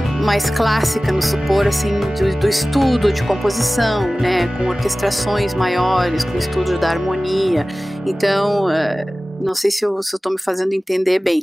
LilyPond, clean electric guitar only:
\new Staff \with { instrumentName = "Clean electric guitar" } { \time 4/4 \key d \major \tempo 4 = 151 <d fis'>8 d'8 a8 d'8 a8 d'8 a8 d'8 | <d fis'>8 d'8 a8 d'8 a8 d'8 a8 d'8 | <b, fis'>8 d'8 b8 d'8 b8 d'8 b8 d'8 | <b, fis'>8 d'8 b8 d'8 b8 d'8 b8 d'8 |
<d fis a d' fis'>1~ | <d fis a d' fis'>1 | }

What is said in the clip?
mais clássica, no supor, assim, do, do estudo de composição, né, com orquestrações maiores, com estudo da harmonia, então, eh, não sei se eu estou me fazendo entender bem.